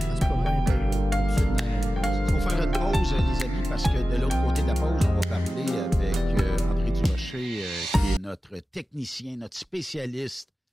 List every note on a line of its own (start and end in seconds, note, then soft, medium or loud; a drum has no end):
0.00 0.18 E1 loud
0.00 0.32 D3 medium
0.00 2.45 D3 medium
0.00 0.31 E3 medium
0.00 0.65 E3 medium
0.00 2.45 G3 medium
0.00 0.65 B3 medium
0.00 0.65 E4 medium
0.00 0.32 F#4 medium
0.00 0.33 G4 medium
0.00 0.23 E5 medium
0.00 0.33 E5 loud
0.00 closed hi-hat soft
0.21 0.65 E1 loud
0.21 0.44 G5 medium
0.21 kick medium
0.21 closed hi-hat medium
0.46 1.15 G5 medium
0.66 1.35 G1 loud
0.66 2.47 F3 medium
0.66 1.21 G3 loud
0.66 2.47 A#3 medium
0.66 1.21 D4 medium
0.66 6.09 F4 medium
0.66 1.22 A4 medium
0.66 1.22 A#4 medium
0.66 kick loud
0.66 closed hi-hat medium
0.70 1.23 F5 loud
0.92 closed hi-hat soft
1.12 1.99 F5 medium
1.12 closed hi-hat soft
1.36 1.84 G1 loud
1.36 1.89 G3 medium
1.36 1.90 D4 medium
1.36 1.90 A4 medium
1.36 1.91 A#4 medium
1.36 kick loud
1.36 closed hi-hat medium
1.40 1.92 F5 medium
1.58 finger snap loud
1.58 closed hi-hat medium
1.83 2.05 F1 medium
1.83 closed hi-hat soft
1.96 2.03 G5 medium
2.02 2.27 G1 medium
2.02 2.48 G3 medium
2.02 2.48 D4 medium
2.02 2.50 A4 medium
2.02 2.50 A#4 medium
2.02 2.76 F5 loud
2.02 closed hi-hat medium
2.07 2.50 C5 medium
2.28 2.92 D1 loud
2.28 kick medium
2.28 closed hi-hat soft
2.48 3.59 D3 medium
2.48 3.84 D3 medium
2.48 6.09 F3 medium
2.48 3.84 A3 medium
2.48 6.09 C4 medium
2.48 3.60 D4 medium
2.48 3.60 F4 medium
2.48 3.61 C5 medium
2.48 closed hi-hat medium
2.53 3.61 E5 medium
2.73 2.95 G5 medium
2.73 cross-stick loud
2.73 closed hi-hat medium
2.93 3.42 D1 loud
2.93 3.81 A5 loud
2.93 kick medium
2.93 closed hi-hat medium
3.19 kick loud
3.40 3.66 F1 medium
3.40 finger snap loud
3.40 closed hi-hat medium
3.65 3.85 D1 medium
3.65 closed hi-hat soft
3.84 4.33 F1 loud
3.84 6.10 D#3 medium
3.84 4.76 F3 medium
3.84 6.10 G#3 medium
3.84 4.76 C4 medium
3.84 4.77 F4 medium
3.84 4.78 G#4 medium
3.84 3.95 G#5 medium
3.84 kick loud
3.84 closed hi-hat medium
3.89 3.94 D5 medium
3.95 4.81 D#5 medium
4.30 4.98 C2 medium
4.30 7.45 G5 medium
4.30 closed hi-hat medium
4.56 closed hi-hat soft
4.76 closed hi-hat soft
5.00 5.45 F2 loud
5.00 5.53 F3 medium
5.00 5.54 C4 medium
5.00 5.54 G4 medium
5.00 5.55 G#4 medium
5.00 kick loud
5.00 closed hi-hat medium
5.04 5.55 D#5 medium
5.22 finger snap loud
5.22 closed hi-hat medium
5.46 closed hi-hat soft
5.66 6.12 F3 medium
5.66 6.13 C4 medium
5.66 6.13 G4 medium
5.66 6.14 G#4 medium
5.66 closed hi-hat medium
5.71 6.15 F5 medium
5.92 6.36 E1 medium
5.92 kick medium
5.92 closed hi-hat soft
6.12 7.03 D3 medium
6.12 6.87 E3 medium
6.12 7.03 E3 medium
6.12 7.03 G3 medium
6.12 7.03 B3 medium
6.12 6.87 B3 medium
6.12 7.03 E4 medium
6.12 6.88 E4 medium
6.12 6.88 G4 medium
6.12 closed hi-hat medium
6.12 reverse cymbal medium
6.16 6.89 D5 loud
6.37 6.85 E1 loud
6.37 kick loud
6.37 cross-stick loud
6.37 closed hi-hat soft
6.58 closed hi-hat medium
6.83 7.03 F#1 medium
7.04 kick loud
7.04 snare medium
7.94 8.17 G1 loud
7.94 8.17 D3 medium
7.94 8.17 G3 medium
7.94 8.17 A#3 medium
7.94 8.17 D4 medium
7.94 8.17 G4 medium
7.94 8.17 A#4 medium
7.94 8.17 A#5 loud
7.94 kick loud
7.94 closed hi-hat medium
7.94 crash loud
7.94 downlifter medium
7.98 8.17 F5 loud